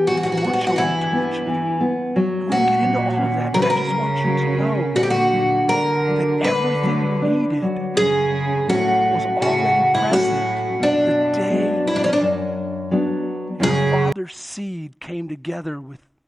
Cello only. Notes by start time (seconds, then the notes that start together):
0.73 A#2
0.79 G2
2.50 A#2
3.52 C#3
3.61 D3
3.67 C#3
4.95 B2
5.03 B2
5.07 A#2
5.66 D3
6.41 D3
7.95 C#3
8.69 A2
9.39 A2
9.92 G#2
10.10 A2
10.81 F#2
11.85 G#2
11.92 F#2
12.03 E2
12.13 F#2
13.60 C#3